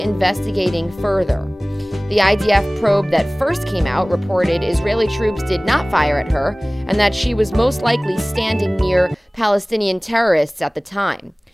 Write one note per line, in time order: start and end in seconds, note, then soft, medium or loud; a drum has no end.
0.00 0.25 G1 medium
0.00 0.37 G2 medium
0.00 0.36 D3 medium
0.00 0.36 G3 medium
0.00 0.37 D4 medium
0.00 0.35 G4 medium
0.00 0.33 A4 medium
0.00 0.34 B4 medium
0.04 closed hi-hat medium
0.35 0.57 G1 medium
0.35 0.66 G3 medium
0.35 0.67 D4 medium
0.35 0.67 G4 medium
0.35 0.67 B4 medium
0.35 closed hi-hat medium
0.66 0.88 G1 medium
0.66 0.98 G3 medium
0.66 0.98 D4 medium
0.66 0.97 G4 medium
0.66 0.96 B4 medium
0.66 snare loud
0.66 closed hi-hat medium
0.98 1.19 G1 loud
0.98 1.62 G3 soft
0.98 1.61 D4 medium
0.98 1.60 G4 medium
0.98 1.59 B4 medium
0.98 closed hi-hat medium
1.29 1.50 D2 medium
1.29 kick loud
1.29 closed hi-hat loud
1.60 1.81 G1 medium
1.60 1.90 G3 medium
1.60 1.90 D4 soft
1.60 1.91 G4 medium
1.60 1.92 B4 medium
1.60 closed hi-hat medium
1.91 2.13 G1 medium
1.91 2.54 G3 medium
1.91 2.53 D4 medium
1.91 2.54 G4 medium
1.91 2.55 B4 medium
1.91 snare medium
2.23 2.44 C#2 medium
2.23 2.40 D5 medium
2.23 snare medium
2.40 2.56 C5 medium
2.40 snare medium
2.53 2.76 D2 medium
2.53 2.86 D3 medium
2.53 2.86 A3 medium
2.53 2.86 D4 medium
2.53 2.86 F#4 medium
2.53 2.95 F#4 loud
2.53 2.85 A4 medium
2.53 2.95 A4 medium
2.53 kick loud
2.53 closed hi-hat medium
2.53 crash medium
2.57 2.96 D5 loud
2.57 2.87 D5 medium
2.86 3.08 D3 medium
2.86 3.16 D4 soft
2.86 3.17 F#4 soft
2.86 3.18 A4 medium
2.86 3.02 C5 medium
2.86 closed hi-hat medium
3.03 3.48 D5 medium
3.16 3.39 D2 medium
3.16 3.48 A3 medium
3.16 3.49 D4 medium
3.16 3.37 F#4 medium
3.16 3.49 F#4 medium
3.16 3.38 A4 medium
3.16 3.47 A4 medium
3.16 3.38 D5 medium
3.16 snare loud
3.16 closed hi-hat medium
3.48 3.82 A1 medium
3.48 3.79 D4 soft
3.48 3.69 F#4 medium
3.48 3.80 F#4 soft
3.48 3.80 A4 soft
3.48 3.69 A4 medium
3.48 3.80 D5 loud
3.48 3.70 D5 medium
3.48 closed hi-hat medium
3.79 4.01 G1 medium
3.79 4.11 G2 medium
3.79 4.11 D3 medium
3.79 4.11 G3 medium
3.79 4.10 B3 medium
3.79 4.09 D4 medium
3.79 4.09 G4 medium
3.79 4.20 G4 medium
3.79 4.20 B4 medium
3.79 4.21 D5 medium
3.79 kick loud
3.79 closed hi-hat medium
4.10 4.32 G2 medium
4.10 4.39 G3 medium
4.10 4.40 B3 soft
4.10 4.40 D4 medium
4.10 4.41 G4 medium
4.10 closed hi-hat medium
4.40 4.64 D2 medium
4.40 4.72 G3 medium
4.40 4.72 B3 medium
4.40 4.72 D4 medium
4.40 4.70 G4 medium
4.40 4.72 G4 medium
4.40 closed hi-hat medium
4.44 4.75 B4 medium
4.44 4.75 D5 medium
4.44 4.75 F5 medium
4.44 4.74 A5 loud
4.44 snare loud
4.72 4.95 C2 medium
4.72 5.37 C3 medium
4.72 5.37 G3 medium
4.72 5.36 C4 medium
4.72 5.36 E4 medium
4.72 5.34 G4 medium
4.72 5.49 G4 medium
4.72 5.49 C5 medium
4.72 5.04 C5 medium
4.72 5.49 E5 medium
4.72 5.05 A5 medium
4.72 kick loud
4.72 closed hi-hat medium
4.76 snare soft
5.05 5.26 C2 medium
5.05 5.36 C5 medium
5.05 5.37 A5 medium
5.05 closed hi-hat medium
5.35 5.57 C2 medium
5.35 5.66 C4 soft
5.35 5.68 E4 soft
5.35 5.67 G4 medium
5.35 5.67 A4 medium
5.35 5.68 F#5 medium
5.35 closed hi-hat medium
5.65 5.89 C2 loud
5.65 5.99 G3 medium
5.65 5.99 C4 medium
5.65 5.98 E4 medium
5.65 5.86 G4 medium
5.65 5.98 A4 medium
5.65 5.87 C5 medium
5.65 5.87 E5 medium
5.65 5.99 F#5 medium
5.65 snare loud
5.65 closed hi-hat medium
5.70 5.97 G4 medium
5.96 6.20 C2 medium
5.96 6.61 E4 soft
5.96 6.17 G4 medium
5.96 6.60 G4 medium
5.96 6.29 A4 medium
5.96 6.18 C5 medium
5.96 6.18 E5 medium
5.96 closed hi-hat medium
6.01 6.63 C4 soft
6.01 6.30 F#5 loud
6.28 6.51 G1 medium
6.28 6.68 G4 medium
6.28 6.69 C5 medium
6.28 6.69 E5 medium
6.28 7.52 G5 medium
6.28 kick loud
6.28 closed hi-hat medium
6.61 6.82 C2 medium
6.61 6.94 C4 soft
6.61 6.93 E4 soft
6.61 6.93 G4 medium
6.61 closed hi-hat medium
6.91 7.13 C2 loud
6.91 7.55 G3 medium
6.91 7.31 G4 medium
6.91 7.32 C5 medium
6.91 7.32 E5 medium
6.91 snare loud
6.91 closed hi-hat medium
6.95 7.56 C4 medium
6.95 7.56 E4 medium
6.95 7.56 G4 medium
7.23 7.44 C2 medium
7.23 kick medium
7.23 closed hi-hat medium
7.53 7.76 D2 medium
7.53 7.86 D3 loud
7.53 7.86 A3 medium
7.53 7.87 D4 medium
7.53 7.93 F#4 loud
7.53 7.86 F#4 loud
7.53 7.93 A4 loud
7.53 7.94 D5 loud
7.53 kick loud
7.53 closed hi-hat loud
7.57 7.84 A4 loud
7.86 8.07 D3 medium
7.86 8.15 D4 soft
7.86 8.16 F#4 medium
7.86 8.16 A4 medium
7.86 8.03 B5 loud
7.86 closed hi-hat medium
8.04 8.18 A5 loud
8.14 8.39 D2 medium
8.14 8.47 A3 medium
8.14 8.48 D4 medium
8.14 8.36 F#4 medium
8.14 8.46 F#4 medium
8.14 8.36 A4 medium
8.14 8.45 A4 medium
8.14 8.37 D5 medium
8.14 snare loud
8.14 closed hi-hat medium
8.20 8.34 E5 medium
8.36 8.50 B5 medium
8.46 8.70 F#2 medium
8.46 9.11 D4 soft
8.46 9.09 F#4 soft
8.46 8.68 F#4 medium
8.46 9.08 A4 medium
8.46 8.68 A4 medium
8.46 8.68 D5 medium
8.46 closed hi-hat medium
8.50 8.65 A5 medium
8.66 8.80 E5 medium
8.79 9.00 D2 medium
8.79 9.14 F#4 medium
8.79 9.14 A4 medium
8.79 9.14 D5 medium
8.79 8.96 B5 loud
8.79 kick loud
8.79 closed hi-hat medium
8.96 9.12 A5 medium
8.96 snare soft
9.09 9.14 D3 medium
9.09 9.14 F#4 medium
9.09 9.14 A4 medium
9.09 closed hi-hat medium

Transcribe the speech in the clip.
investigating further. The IDF probe that first came out reported Israeli troops did not fire at her and that she was most likely standing near Palestinian terrorists at the time.